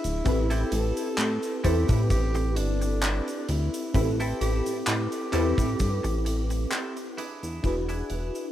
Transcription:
Already playing: D4 E4 F#4 G#4 B4 E5
0.04 D1, closed hi-hat, cabasa
0.24 A1 C4 E4 G4 A4 B4, muted clean electric guitar stroke, kick, closed hi-hat, cabasa
0.50 C4 E4 G4 A4, closed hi-hat, cabasa
0.72 A1 A4, closed hi-hat
0.97 closed hi-hat, cabasa
1.18 A2, clap, closed hi-hat, cabasa
1.43 closed hi-hat, cabasa
1.64 E2 C4 E4 G4 A4 B4, kick, closed hi-hat
1.89 A2, kick, closed hi-hat, cabasa
2.10 A1 G4, kick, closed hi-hat, cabasa
2.34 muted clean electric guitar stroke, closed hi-hat, cabasa
2.56 G1 D4, muted clean electric guitar stroke, closed hi-hat
2.81 muted clean electric guitar stroke, closed hi-hat, cabasa
3.02 C4 E4 G4 B4, clap, closed hi-hat, cabasa
3.28 closed hi-hat, cabasa
3.49 D2 E4, muted clean electric guitar stroke, closed hi-hat
3.74 closed hi-hat, cabasa
3.94 A1 C4 E4 G4 A4 B4, muted clean electric guitar stroke, kick, closed hi-hat, cabasa
4.20 C4 E4 G4 A4, closed hi-hat, cabasa
4.41 A1 G4, closed hi-hat
4.66 A2, closed hi-hat, cabasa
4.87 A2 G4, clap, closed hi-hat, cabasa
5.12 closed hi-hat, cabasa
5.32 E2 C4 E4 G4 A4 B4, clap, closed hi-hat
5.58 A2, kick, closed hi-hat, cabasa
5.79 G2, kick, closed hi-hat, cabasa
6.04 A1, muted clean electric guitar stroke, closed hi-hat, cabasa
6.25 muted clean electric guitar stroke, closed hi-hat
6.50 muted clean electric guitar stroke, closed hi-hat, cabasa
6.71 C4 E4 G4 A4, clap, closed hi-hat, cabasa
6.97 closed hi-hat, cabasa
7.18 D4 E4 G#4 B4, closed hi-hat
7.43 E2, closed hi-hat, cabasa
7.63 E1 D4 E4 F#4 G#4 B4, kick, closed hi-hat, cabasa
7.89 D4 E4 G#4 B4, closed hi-hat, cabasa
8.10 E1, closed hi-hat
8.35 closed hi-hat, cabasa

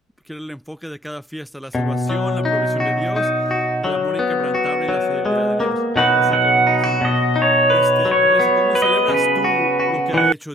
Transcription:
1.75 B2
2.09 F#3
2.45 D#4
2.80 F#4
3.16 D#4
3.51 F#4
3.84 F#3
4.19 B3
4.55 F#4
4.89 F#3
5.26 G#3
5.60 A#3
5.96 B2 F#3 D#4 F#4 B4 F#5
6.32 F#3 F#5
6.67 D#4
6.84 F#4
7.01 B2 D#5
7.36 D#4
7.42 C#5
7.70 B4
8.05 F#3
8.11 C#5
8.39 B3
8.75 B4
8.82 D#5
9.08 C#3
9.14 B4
9.44 F#4
9.80 F#4
10.14 E3 F#5

